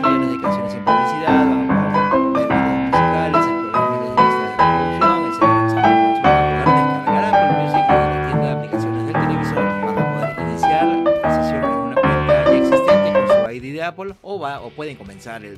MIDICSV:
0, 0, Header, 1, 2, 480
1, 0, Start_track
1, 0, Key_signature, 1, "major"
1, 0, Tempo, 414365
1, 1479, Time_signature, 4, 2, 24, 8
1, 15590, End_track
2, 0, Start_track
2, 0, Title_t, "Upright piano"
2, 0, Program_c, 0, 0
2, 41, Note_on_c, 0, 55, 43
2, 41, Note_on_c, 0, 88, 99
2, 52, Note_on_c, 0, 60, 51
2, 55, Note_on_c, 0, 84, 67
2, 57, Note_on_c, 0, 64, 51
2, 59, Note_on_c, 0, 76, 75
2, 305, Note_off_c, 0, 55, 0
2, 312, Note_off_c, 0, 60, 0
2, 316, Note_off_c, 0, 64, 0
2, 448, Note_off_c, 0, 88, 0
2, 494, Note_off_c, 0, 84, 0
2, 496, Note_off_c, 0, 76, 0
2, 506, Note_on_c, 0, 43, 66
2, 512, Note_on_c, 0, 86, 75
2, 516, Note_on_c, 0, 74, 59
2, 525, Note_on_c, 0, 83, 62
2, 920, Note_off_c, 0, 43, 0
2, 923, Note_off_c, 0, 86, 0
2, 964, Note_off_c, 0, 74, 0
2, 969, Note_off_c, 0, 83, 0
2, 1001, Note_on_c, 0, 59, 59
2, 1005, Note_on_c, 0, 57, 51
2, 1010, Note_on_c, 0, 83, 104
2, 1013, Note_on_c, 0, 65, 54
2, 1018, Note_on_c, 0, 79, 77
2, 1020, Note_on_c, 0, 71, 79
2, 1265, Note_off_c, 0, 59, 0
2, 1267, Note_off_c, 0, 57, 0
2, 1274, Note_off_c, 0, 65, 0
2, 1413, Note_off_c, 0, 83, 0
2, 1456, Note_off_c, 0, 79, 0
2, 1457, Note_off_c, 0, 71, 0
2, 1473, Note_on_c, 0, 81, 94
2, 1475, Note_on_c, 0, 36, 78
2, 1480, Note_on_c, 0, 48, 79
2, 1484, Note_on_c, 0, 69, 71
2, 1861, Note_off_c, 0, 36, 0
2, 1864, Note_off_c, 0, 48, 0
2, 1956, Note_on_c, 0, 43, 75
2, 1963, Note_on_c, 0, 31, 87
2, 2139, Note_off_c, 0, 81, 0
2, 2215, Note_off_c, 0, 69, 0
2, 2250, Note_on_c, 0, 83, 93
2, 2267, Note_on_c, 0, 71, 72
2, 2342, Note_off_c, 0, 43, 0
2, 2346, Note_off_c, 0, 31, 0
2, 2407, Note_off_c, 0, 83, 0
2, 2431, Note_off_c, 0, 71, 0
2, 2446, Note_on_c, 0, 84, 75
2, 2447, Note_on_c, 0, 55, 47
2, 2451, Note_on_c, 0, 64, 43
2, 2456, Note_on_c, 0, 60, 47
2, 2462, Note_on_c, 0, 72, 67
2, 2698, Note_off_c, 0, 84, 0
2, 2709, Note_off_c, 0, 55, 0
2, 2712, Note_off_c, 0, 64, 0
2, 2715, Note_off_c, 0, 60, 0
2, 2721, Note_on_c, 0, 86, 102
2, 2731, Note_off_c, 0, 72, 0
2, 2733, Note_on_c, 0, 74, 63
2, 2882, Note_off_c, 0, 86, 0
2, 2891, Note_on_c, 0, 48, 87
2, 2897, Note_on_c, 0, 36, 93
2, 2904, Note_off_c, 0, 74, 0
2, 3286, Note_off_c, 0, 48, 0
2, 3290, Note_off_c, 0, 36, 0
2, 3390, Note_on_c, 0, 83, 93
2, 3392, Note_on_c, 0, 40, 99
2, 3401, Note_on_c, 0, 79, 75
2, 3402, Note_on_c, 0, 71, 71
2, 3802, Note_off_c, 0, 83, 0
2, 3803, Note_off_c, 0, 40, 0
2, 3846, Note_off_c, 0, 79, 0
2, 3847, Note_off_c, 0, 71, 0
2, 3856, Note_on_c, 0, 55, 57
2, 3865, Note_on_c, 0, 64, 65
2, 3866, Note_on_c, 0, 59, 53
2, 3866, Note_on_c, 0, 88, 105
2, 3872, Note_on_c, 0, 83, 82
2, 3875, Note_on_c, 0, 76, 94
2, 4126, Note_off_c, 0, 55, 0
2, 4133, Note_off_c, 0, 64, 0
2, 4134, Note_off_c, 0, 59, 0
2, 4279, Note_off_c, 0, 88, 0
2, 4322, Note_off_c, 0, 83, 0
2, 4323, Note_off_c, 0, 76, 0
2, 4333, Note_on_c, 0, 87, 99
2, 4338, Note_on_c, 0, 47, 79
2, 4346, Note_on_c, 0, 83, 70
2, 4351, Note_on_c, 0, 75, 69
2, 4752, Note_off_c, 0, 87, 0
2, 4755, Note_off_c, 0, 47, 0
2, 4798, Note_off_c, 0, 83, 0
2, 4801, Note_off_c, 0, 75, 0
2, 4836, Note_on_c, 0, 83, 127
2, 4842, Note_on_c, 0, 57, 56
2, 4843, Note_on_c, 0, 59, 65
2, 4844, Note_on_c, 0, 66, 80
2, 4849, Note_on_c, 0, 71, 90
2, 4849, Note_on_c, 0, 78, 84
2, 5105, Note_off_c, 0, 57, 0
2, 5106, Note_off_c, 0, 59, 0
2, 5107, Note_off_c, 0, 66, 0
2, 5245, Note_off_c, 0, 83, 0
2, 5290, Note_off_c, 0, 78, 0
2, 5291, Note_off_c, 0, 71, 0
2, 5314, Note_on_c, 0, 40, 101
2, 5318, Note_on_c, 0, 83, 118
2, 5328, Note_on_c, 0, 71, 76
2, 5331, Note_on_c, 0, 79, 81
2, 5724, Note_off_c, 0, 40, 0
2, 5726, Note_off_c, 0, 83, 0
2, 5770, Note_off_c, 0, 71, 0
2, 5772, Note_off_c, 0, 79, 0
2, 5800, Note_on_c, 0, 55, 52
2, 5808, Note_on_c, 0, 88, 117
2, 5814, Note_on_c, 0, 59, 62
2, 5819, Note_on_c, 0, 83, 94
2, 5822, Note_on_c, 0, 64, 59
2, 5826, Note_on_c, 0, 76, 88
2, 6064, Note_off_c, 0, 55, 0
2, 6074, Note_off_c, 0, 59, 0
2, 6079, Note_off_c, 0, 64, 0
2, 6212, Note_off_c, 0, 88, 0
2, 6256, Note_off_c, 0, 83, 0
2, 6259, Note_off_c, 0, 76, 0
2, 6271, Note_on_c, 0, 45, 94
2, 6272, Note_on_c, 0, 85, 101
2, 6285, Note_on_c, 0, 81, 65
2, 6287, Note_on_c, 0, 73, 79
2, 6631, Note_off_c, 0, 85, 0
2, 6672, Note_off_c, 0, 81, 0
2, 6673, Note_off_c, 0, 73, 0
2, 6682, Note_off_c, 0, 45, 0
2, 6682, Note_on_c, 0, 78, 83
2, 6751, Note_off_c, 0, 78, 0
2, 6756, Note_on_c, 0, 55, 70
2, 6759, Note_on_c, 0, 79, 109
2, 6763, Note_on_c, 0, 57, 60
2, 6767, Note_on_c, 0, 76, 84
2, 6769, Note_on_c, 0, 64, 76
2, 6769, Note_on_c, 0, 67, 81
2, 7020, Note_off_c, 0, 55, 0
2, 7026, Note_off_c, 0, 57, 0
2, 7030, Note_off_c, 0, 64, 0
2, 7167, Note_off_c, 0, 79, 0
2, 7209, Note_off_c, 0, 76, 0
2, 7210, Note_off_c, 0, 67, 0
2, 7229, Note_on_c, 0, 38, 93
2, 7232, Note_on_c, 0, 78, 101
2, 7243, Note_on_c, 0, 66, 71
2, 7243, Note_on_c, 0, 74, 80
2, 7641, Note_off_c, 0, 38, 0
2, 7642, Note_off_c, 0, 78, 0
2, 7687, Note_off_c, 0, 66, 0
2, 7687, Note_off_c, 0, 74, 0
2, 7711, Note_on_c, 0, 50, 55
2, 7714, Note_on_c, 0, 62, 58
2, 7715, Note_on_c, 0, 83, 104
2, 7722, Note_on_c, 0, 60, 50
2, 7724, Note_on_c, 0, 71, 78
2, 7725, Note_on_c, 0, 78, 73
2, 7977, Note_off_c, 0, 50, 0
2, 7978, Note_off_c, 0, 62, 0
2, 7984, Note_off_c, 0, 60, 0
2, 8124, Note_off_c, 0, 83, 0
2, 8167, Note_off_c, 0, 71, 0
2, 8168, Note_off_c, 0, 78, 0
2, 8186, Note_on_c, 0, 81, 74
2, 8189, Note_on_c, 0, 43, 81
2, 8197, Note_on_c, 0, 69, 53
2, 8446, Note_off_c, 0, 81, 0
2, 8476, Note_off_c, 0, 69, 0
2, 8490, Note_on_c, 0, 79, 100
2, 8497, Note_on_c, 0, 67, 71
2, 8503, Note_on_c, 0, 74, 65
2, 8600, Note_off_c, 0, 43, 0
2, 8680, Note_on_c, 0, 50, 59
2, 8680, Note_on_c, 0, 59, 67
2, 8694, Note_on_c, 0, 62, 68
2, 8901, Note_off_c, 0, 79, 0
2, 8943, Note_off_c, 0, 50, 0
2, 8943, Note_off_c, 0, 59, 0
2, 8943, Note_off_c, 0, 67, 0
2, 8946, Note_off_c, 0, 74, 0
2, 8953, Note_off_c, 0, 62, 0
2, 8966, Note_on_c, 0, 79, 87
2, 8991, Note_on_c, 0, 67, 68
2, 9123, Note_off_c, 0, 79, 0
2, 9135, Note_on_c, 0, 78, 74
2, 9138, Note_on_c, 0, 38, 85
2, 9151, Note_off_c, 0, 67, 0
2, 9153, Note_on_c, 0, 66, 69
2, 9158, Note_on_c, 0, 74, 73
2, 9553, Note_off_c, 0, 38, 0
2, 9638, Note_on_c, 0, 50, 52
2, 9645, Note_on_c, 0, 57, 55
2, 9649, Note_on_c, 0, 62, 66
2, 9901, Note_off_c, 0, 50, 0
2, 9906, Note_off_c, 0, 57, 0
2, 9909, Note_off_c, 0, 62, 0
2, 10108, Note_on_c, 0, 45, 60
2, 10519, Note_off_c, 0, 45, 0
2, 10590, Note_on_c, 0, 27, 81
2, 10590, Note_on_c, 0, 39, 83
2, 10622, Note_off_c, 0, 78, 0
2, 10847, Note_off_c, 0, 66, 0
2, 10850, Note_off_c, 0, 74, 0
2, 10976, Note_off_c, 0, 27, 0
2, 10976, Note_off_c, 0, 39, 0
2, 11082, Note_on_c, 0, 71, 78
2, 11086, Note_on_c, 0, 43, 74
2, 11334, Note_off_c, 0, 71, 0
2, 11382, Note_on_c, 0, 69, 68
2, 11489, Note_off_c, 0, 43, 0
2, 11532, Note_off_c, 0, 69, 0
2, 11549, Note_on_c, 0, 71, 77
2, 11557, Note_on_c, 0, 50, 47
2, 11560, Note_on_c, 0, 59, 51
2, 11560, Note_on_c, 0, 62, 53
2, 11807, Note_off_c, 0, 71, 0
2, 11820, Note_off_c, 0, 50, 0
2, 11822, Note_off_c, 0, 62, 0
2, 11823, Note_off_c, 0, 59, 0
2, 11843, Note_on_c, 0, 76, 84
2, 12018, Note_on_c, 0, 40, 63
2, 12256, Note_off_c, 0, 76, 0
2, 12315, Note_on_c, 0, 79, 94
2, 12433, Note_off_c, 0, 40, 0
2, 12516, Note_on_c, 0, 64, 56
2, 12517, Note_on_c, 0, 55, 47
2, 12522, Note_on_c, 0, 59, 53
2, 12731, Note_off_c, 0, 79, 0
2, 12779, Note_off_c, 0, 64, 0
2, 12780, Note_off_c, 0, 55, 0
2, 12784, Note_off_c, 0, 59, 0
2, 12810, Note_on_c, 0, 74, 94
2, 12965, Note_off_c, 0, 74, 0
2, 13013, Note_on_c, 0, 39, 90
2, 13018, Note_on_c, 0, 75, 74
2, 13413, Note_off_c, 0, 39, 0
2, 13416, Note_off_c, 0, 75, 0
2, 13463, Note_on_c, 0, 58, 55
2, 13466, Note_on_c, 0, 73, 83
2, 13476, Note_on_c, 0, 61, 51
2, 13482, Note_on_c, 0, 67, 58
2, 13730, Note_off_c, 0, 58, 0
2, 13740, Note_off_c, 0, 61, 0
2, 13744, Note_off_c, 0, 67, 0
2, 13801, Note_off_c, 0, 73, 0
2, 13860, Note_on_c, 0, 72, 86
2, 13938, Note_on_c, 0, 38, 88
2, 14193, Note_off_c, 0, 72, 0
2, 14232, Note_on_c, 0, 74, 100
2, 14353, Note_off_c, 0, 38, 0
2, 14394, Note_off_c, 0, 74, 0
2, 14429, Note_on_c, 0, 54, 52
2, 14434, Note_on_c, 0, 74, 112
2, 14440, Note_on_c, 0, 64, 70
2, 14444, Note_on_c, 0, 60, 60
2, 14689, Note_off_c, 0, 74, 0
2, 14694, Note_off_c, 0, 54, 0
2, 14703, Note_off_c, 0, 64, 0
2, 14705, Note_off_c, 0, 60, 0
2, 14733, Note_on_c, 0, 72, 101
2, 14886, Note_off_c, 0, 72, 0
2, 14922, Note_on_c, 0, 74, 121
2, 14924, Note_on_c, 0, 43, 90
2, 15173, Note_off_c, 0, 74, 0
2, 15230, Note_on_c, 0, 72, 95
2, 15327, Note_off_c, 0, 43, 0
2, 15376, Note_off_c, 0, 72, 0
2, 15401, Note_on_c, 0, 74, 108
2, 15405, Note_on_c, 0, 55, 58
2, 15410, Note_on_c, 0, 59, 48
2, 15410, Note_on_c, 0, 67, 60
2, 15590, Note_off_c, 0, 55, 0
2, 15590, Note_off_c, 0, 59, 0
2, 15590, Note_off_c, 0, 67, 0
2, 15590, Note_off_c, 0, 74, 0
2, 15590, End_track
0, 0, End_of_file